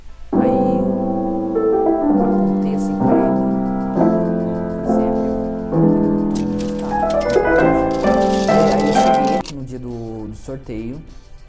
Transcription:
0.33 2.14 A2 soft
0.33 2.11 G3 soft
0.33 2.16 B3 soft
0.38 2.17 C4 soft
1.55 1.79 A4 soft
1.72 2.00 G4 soft
1.86 2.09 E4 soft
2.01 2.24 D4 soft
2.10 3.03 G2 soft
2.10 3.02 G3 soft
2.17 3.06 A#3 soft
2.17 3.08 F4 soft
3.00 3.93 C3 medium
3.00 3.95 G3 soft
3.08 3.97 A#3 soft
3.08 3.99 E4 medium
3.96 5.77 F2 medium
3.96 5.78 F3 soft
3.96 4.84 A3 soft
4.01 5.79 E4 medium
4.86 5.77 A3 soft
4.86 5.77 C4 soft
4.86 5.78 F4 soft
5.72 7.55 E2 soft
5.76 7.58 E3 soft
5.76 7.59 G#3 soft
5.83 7.61 D4 medium
6.91 7.04 G#5 soft
7.03 7.18 E5 soft
7.14 7.35 D5 soft
7.25 7.43 B4 soft
7.36 7.49 G#4 medium
7.44 7.59 E4 medium
7.44 7.57 B4 medium
7.58 7.97 A1 medium
7.58 8.46 E4 soft
7.58 8.05 G4 medium
7.58 8.05 C5 medium
8.03 8.35 G3 soft
8.03 8.35 A3 soft
8.03 8.35 C4 medium
8.03 8.49 G4 medium
8.03 8.50 D5 medium
8.48 8.88 E1 medium
8.48 9.36 G4 medium
8.48 8.96 C5 medium
8.48 8.90 E5 medium
8.94 9.26 G3 medium
8.94 9.26 A3 soft
8.94 9.27 C4 medium
8.94 9.37 C5 medium
8.94 9.38 E5 medium
8.94 9.36 G5 loud

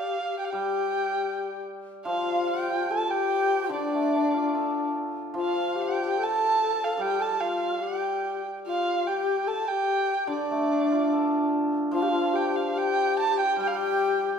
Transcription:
0.00 0.38 G4 medium
0.00 0.38 F5 medium
0.39 0.51 G4 medium
0.39 0.46 G5 medium
0.45 0.52 F5 medium
0.51 3.03 G3 medium
0.51 1.60 G4 medium
0.51 1.64 G5 medium
2.05 4.53 F3 medium
2.05 2.92 F4 medium
2.05 2.49 F5 medium
2.47 2.93 G5 medium
2.91 3.09 A4 medium
2.91 3.12 A5 loud
3.08 3.73 G4 medium
3.08 3.72 G5 loud
3.69 6.16 D3 medium
3.69 4.54 D4 medium
3.69 4.92 D5 medium
3.94 5.57 A3 soft
4.15 5.78 D4 medium
4.34 5.97 F4 soft
4.55 4.93 D4 medium
4.55 6.18 A4 soft
5.34 7.81 F3 medium
5.34 5.77 F4 medium
5.41 5.83 F5 medium
5.76 6.19 G4 medium
5.81 6.24 G5 medium
6.18 7.01 A4 medium
6.23 6.85 A5 loud
6.84 7.03 F5 medium
6.97 9.48 G3 medium
6.97 7.21 G4 medium
6.97 7.23 G5 loud
7.20 7.41 A4 medium
7.20 7.42 A5 loud
7.39 7.82 F4 medium
7.39 7.84 F5 medium
7.81 8.44 G4 medium
7.81 8.45 G5 medium
8.66 9.10 F4 medium
8.66 9.09 F5 medium
9.07 9.49 G4 medium
9.07 9.49 G5 medium
9.47 9.68 A4 medium
9.47 9.69 A5 loud
9.68 10.31 G4 medium
9.68 10.30 G5 loud
10.27 12.75 D3 medium
10.27 11.53 D4 medium
10.27 11.50 D5 medium
10.51 12.15 A3 medium
10.72 12.36 D4 medium
10.92 12.56 F4 medium
11.13 12.76 A4 medium
11.91 14.39 F3 medium
11.91 12.04 F4 loud
11.91 12.37 F5 medium
12.03 12.11 G4 medium
12.09 12.35 F4 loud
12.34 12.74 G4 medium
12.34 12.57 G5 medium
12.56 12.79 F5 medium
12.74 13.54 G4 medium
12.74 13.19 G5 loud
13.20 13.38 A5 loud
13.41 13.59 G5 loud
13.56 14.39 G3 medium
13.56 13.71 G4 medium
13.62 13.69 G5 loud
13.67 13.77 F5 medium
13.72 14.38 G4 loud
13.76 14.39 G5 medium

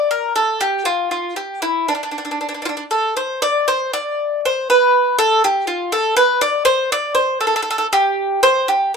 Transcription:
0.11 0.34 A#4 medium
0.36 0.61 A4 medium
0.61 0.84 G4 medium
0.85 1.09 F4 medium
1.11 1.36 F4 soft
1.36 1.62 G4 medium
1.62 1.85 E4 medium
1.88 1.93 D4 medium
1.95 2.01 D4 soft
2.03 2.09 D4 soft
2.11 2.17 D4 soft
2.18 2.24 D4 soft
2.25 2.30 D4 soft
2.31 2.38 D4 soft
2.41 2.46 D4 soft
2.49 2.53 D4 soft
2.54 2.60 D4 soft
2.62 2.65 D4 soft
2.62 2.69 F4 medium
2.69 2.75 D4 soft
2.77 2.83 D4 soft
2.91 3.14 A4 medium
3.17 3.42 C5 medium
3.42 3.65 D5 medium
3.68 3.91 C5 medium
3.93 4.40 D5 medium
4.45 4.67 C5 medium
4.70 5.18 B4 medium
5.19 5.41 A4 medium
5.44 5.67 G4 medium
5.67 5.91 F4 medium
5.92 6.16 A4 medium
6.17 6.41 B4 medium
6.41 6.65 D5 medium
6.65 6.89 C5 medium
6.92 7.14 D5 medium
7.15 7.39 C5 medium
7.41 7.46 A4 medium
7.47 7.55 A4 medium
7.56 7.61 A4 medium
7.62 7.69 A4 medium
7.71 7.77 A4 medium
7.78 7.86 A4 medium
7.93 8.40 G4 medium
8.43 8.67 C5 medium
8.68 8.92 G4 medium

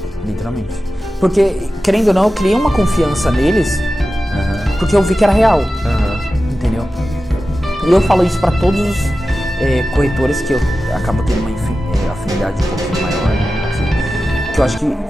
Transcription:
0.00 2.64 F1 medium
0.00 1.67 F3 soft
0.00 0.35 A3 soft
0.00 0.68 C4 soft
0.36 2.02 A3 soft
0.69 1.34 C4 soft
1.02 2.67 G4 soft
1.35 2.00 C4 soft
1.69 2.68 F3 soft
2.01 2.68 C4 soft
2.34 2.68 A3 soft
2.34 2.67 C5 soft
2.68 5.28 A#1 medium
2.68 4.33 A#2 medium
2.68 3.37 D5 medium
2.68 kick medium
2.68 floor tom medium
2.68 crash medium
3.17 floor tom medium
3.34 4.65 F3 soft
3.34 4.00 A5 medium
3.34 kick medium
3.67 4.32 D4 soft
3.67 floor tom medium
4.00 5.32 F4 medium
4.00 4.69 G5 medium
4.00 kick medium
4.33 5.32 D4 soft
4.33 floor tom medium
4.66 5.32 F3 medium
4.66 5.15 F5 medium
4.66 kick medium
4.83 floor tom medium
5.00 5.33 A3 soft
5.15 5.32 E5 medium
5.32 7.93 C2 medium
5.32 6.98 C3 soft
5.32 6.28 E5 medium
5.32 kick medium
5.32 floor tom medium
5.82 floor tom medium
5.98 7.30 E3 medium
5.98 kick medium
6.31 6.96 B3 medium
6.31 floor tom medium
6.65 9.29 E4 medium
6.65 kick medium
6.97 7.97 B3 soft
6.97 floor tom medium
7.30 8.62 E3 medium
7.30 kick medium
7.47 floor tom medium
7.63 7.97 G3 soft
7.63 7.97 D5 medium
7.96 10.57 A1 medium
7.96 10.61 A2 medium
7.96 13.22 E4 medium
7.96 13.22 A4 medium
7.96 13.22 C5 medium
7.96 9.25 E5 medium
7.96 10.59 A5 medium
7.96 kick medium
7.96 floor tom medium
8.46 floor tom medium
8.63 9.95 E3 medium
8.63 kick medium
8.96 9.62 C4 medium
8.96 floor tom medium
9.28 10.95 E4 medium
9.28 12.55 A5 medium
9.28 kick medium
9.62 11.28 C4 medium
9.62 floor tom medium
9.95 11.26 E3 medium
9.95 kick medium
10.12 floor tom medium
10.29 11.94 A3 medium
10.61 13.22 A1 medium
10.61 12.27 A2 medium
10.61 13.23 B5 medium
10.61 kick medium
10.61 floor tom medium
10.95 mid tom medium
11.11 floor tom medium
11.27 12.58 E3 medium
11.27 kick medium
11.27 snare medium
11.60 12.25 C4 medium
11.60 floor tom medium
11.60 mid tom medium
11.93 13.25 E4 medium
11.93 kick medium
11.93 snare soft
12.26 13.25 C4 medium
12.26 snare medium
12.59 13.25 E3 medium
12.59 kick medium
12.59 snare medium
12.76 snare medium
12.92 13.25 A3 medium
12.92 13.27 E5 medium
12.92 snare medium
13.09 snare medium
13.25 13.47 A1 medium
13.25 14.78 A2 medium
13.25 14.78 E4 medium
13.25 14.78 A4 medium
13.25 13.33 G5 medium
13.25 14.78 G5 medium
13.25 kick medium
13.25 floor tom medium
13.25 crash medium
13.34 13.41 G5 medium
13.42 13.48 G5 medium
13.49 13.56 G5 medium
13.57 13.80 A1 medium
13.57 14.78 G3 medium
13.57 13.63 G5 medium
13.64 13.70 G5 medium
13.71 13.78 G5 medium
13.75 13.86 G5 medium
13.75 floor tom medium
13.87 13.92 G5 medium
13.91 14.34 A1 medium
13.91 14.57 C4 medium
13.91 14.00 A5 medium
13.91 kick medium
14.00 14.07 A5 medium
14.07 14.15 A5 medium
14.15 14.23 A5 medium
14.23 14.78 E4 medium
14.23 14.29 A5 medium
14.23 floor tom medium
14.30 14.37 A5 medium
14.38 14.45 A5 medium
14.46 14.54 A5 medium
14.57 14.78 A2 medium
14.57 14.78 C4 medium
14.57 14.66 G5 medium
14.57 kick medium
14.66 14.74 G5 soft

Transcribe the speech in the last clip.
literalmente. Porque, querendo ou não, eu criei uma confiança neles Aham, porque eu vi que era real, entendeu? E eu falo isso para todos os é, corretores que eu acabo tendo uma é, afinidade um pouquinho maior aqui. Que eu acho que